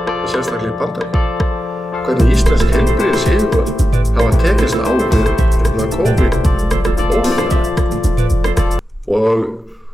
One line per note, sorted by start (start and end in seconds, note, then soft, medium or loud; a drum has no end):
0.00 0.06 F3 medium
0.00 0.07 F4 medium
0.00 2.22 G#4 medium
0.00 0.08 A4 medium
0.00 0.09 D5 loud
0.06 1.01 F3 medium
0.06 1.01 F4 medium
0.06 1.02 A4 medium
0.06 1.02 D5 loud
0.06 cross-stick medium
0.34 cross-stick loud
0.48 cross-stick medium
1.01 cross-stick medium
1.12 1.83 F3 medium
1.12 1.84 F4 medium
1.12 1.84 A4 medium
1.12 1.85 D5 medium
1.12 kick loud
1.40 kick medium
1.40 cross-stick medium
1.92 2.16 F3 medium
1.92 2.17 F4 medium
1.92 2.17 A4 medium
1.92 2.17 F5 medium
2.19 2.95 A1 loud
2.19 2.66 A3 medium
2.19 2.67 E4 medium
2.19 2.67 G4 medium
2.19 2.67 C5 medium
2.19 kick loud
2.19 low conga medium
2.19 shaker medium
2.34 shaker soft
2.46 2.54 A4 medium
2.46 2.53 C5 medium
2.46 cross-stick loud
2.46 low bongo medium
2.46 shaker medium
2.60 2.67 F4 medium
2.60 2.67 A4 medium
2.60 cross-stick loud
2.60 low bongo medium
2.60 shaker medium
2.72 2.96 A3 medium
2.72 2.96 E4 medium
2.72 2.97 G4 medium
2.72 2.97 C5 medium
2.72 high bongo medium
2.72 shaker medium
2.87 2.94 A4 medium
2.87 2.93 C5 medium
2.87 shaker medium
2.98 3.93 A3 medium
2.98 3.93 E4 medium
2.98 3.94 G4 medium
2.98 3.94 C5 medium
2.98 shaker medium
3.13 3.20 A4 medium
3.13 3.20 C5 medium
3.13 cross-stick medium
3.13 high bongo medium
3.13 shaker soft
3.25 3.40 C5 medium
3.25 3.40 E5 medium
3.25 kick medium
3.25 low conga medium
3.25 shaker medium
3.39 shaker medium
3.52 kick medium
3.52 cross-stick medium
3.52 low conga medium
3.52 shaker medium
3.66 low bongo medium
3.66 shaker medium
3.79 4.07 G1 medium
3.79 high bongo medium
3.79 shaker medium
3.92 4.00 B4 medium
3.92 4.00 D5 medium
3.92 mid tom medium
3.92 shaker medium
4.05 4.26 A1 medium
4.05 shaker medium
4.19 4.27 A4 medium
4.19 4.26 C5 medium
4.19 cross-stick loud
4.19 high bongo medium
4.19 shaker soft
4.31 4.63 A1 loud
4.31 4.79 A3 medium
4.31 4.79 E4 medium
4.31 4.79 G4 medium
4.31 4.39 B4 medium
4.31 low conga medium
4.31 shaker medium
4.40 4.83 C5 medium
4.46 shaker soft
4.58 4.67 A4 medium
4.58 4.66 C5 medium
4.58 cross-stick loud
4.58 low bongo medium
4.58 shaker medium
4.72 4.80 F4 medium
4.72 4.79 A4 medium
4.72 cross-stick loud
4.72 low bongo medium
4.72 shaker medium
4.84 5.08 A3 medium
4.84 5.09 E4 medium
4.84 5.09 G4 medium
4.84 5.09 C5 medium
4.84 high bongo medium
4.84 shaker medium
4.99 5.06 A4 medium
4.99 5.06 C5 medium
4.99 shaker medium
5.11 5.32 G1 medium
5.11 6.05 A3 medium
5.11 6.06 E4 medium
5.11 5.65 G4 medium
5.11 5.66 C5 loud
5.11 kick medium
5.11 open hi-hat medium
5.11 shaker medium
5.26 5.33 A4 medium
5.26 5.32 C5 medium
5.26 cross-stick medium
5.26 high bongo medium
5.26 shaker soft
5.38 5.70 A1 loud
5.38 5.53 C5 medium
5.38 5.52 E5 medium
5.38 kick loud
5.38 low conga medium
5.38 shaker medium
5.52 shaker medium
5.65 cross-stick medium
5.65 low conga medium
5.65 shaker medium
5.79 5.91 G5 medium
5.79 5.91 C6 medium
5.79 low bongo medium
5.79 shaker medium
5.91 6.05 E5 medium
5.91 6.05 A5 medium
5.91 high bongo medium
5.91 shaker medium
6.05 6.13 B4 medium
6.05 6.12 D5 medium
6.05 6.18 D5 medium
6.05 6.17 G5 medium
6.05 mid tom medium
6.05 shaker medium
6.17 6.39 E1 medium
6.17 6.26 A4 medium
6.17 6.32 B4 medium
6.17 6.25 C5 medium
6.17 6.31 E5 medium
6.17 kick loud
6.17 shaker medium
6.32 6.57 G4 medium
6.32 6.57 C5 medium
6.32 cross-stick loud
6.32 high bongo medium
6.32 shaker soft
6.43 7.20 F1 loud
6.43 6.91 F3 medium
6.43 6.91 F4 medium
6.43 6.92 A4 medium
6.43 6.92 D5 loud
6.43 kick loud
6.43 low conga medium
6.43 shaker medium
6.59 shaker medium
6.71 6.79 A4 medium
6.71 6.78 C5 medium
6.71 cross-stick loud
6.71 low bongo medium
6.71 shaker medium
6.84 6.92 F4 medium
6.84 6.92 A4 medium
6.84 cross-stick loud
6.84 low bongo medium
6.84 shaker soft
6.96 7.21 F3 medium
6.96 7.21 F4 medium
6.96 7.21 A4 medium
6.96 7.22 D5 medium
6.96 high bongo medium
6.96 shaker medium
7.12 7.19 A4 medium
7.12 7.18 C5 medium
7.12 shaker medium
7.23 8.18 F3 medium
7.23 8.18 F4 medium
7.23 8.19 A4 medium
7.23 7.32 C5 medium
7.23 open hi-hat medium
7.23 shaker medium
7.32 8.22 D5 loud
7.38 7.45 A4 medium
7.38 7.45 C5 medium
7.38 cross-stick medium
7.38 high bongo medium
7.38 shaker medium
7.50 7.65 C5 medium
7.50 7.64 E5 medium
7.50 kick loud
7.50 low conga medium
7.50 shaker medium
7.64 shaker medium
7.77 kick medium
7.77 cross-stick loud
7.77 low conga medium
7.77 shaker medium
7.91 low bongo medium
7.91 shaker medium
8.04 8.24 E1 loud
8.04 high bongo medium
8.04 shaker medium
8.17 8.25 B4 medium
8.17 8.24 D5 medium
8.17 mid tom medium
8.17 shaker medium
8.30 8.51 F1 loud
8.30 shaker medium
8.44 8.52 A4 medium
8.44 8.51 C5 medium
8.44 cross-stick loud
8.44 high bongo medium
8.44 shaker soft
8.56 8.79 F1 loud
8.56 8.79 F3 medium
8.56 8.79 F4 medium
8.56 8.79 A4 medium
8.56 8.79 D5 loud
8.56 cross-stick loud
8.56 low conga medium
8.56 shaker medium
8.71 shaker soft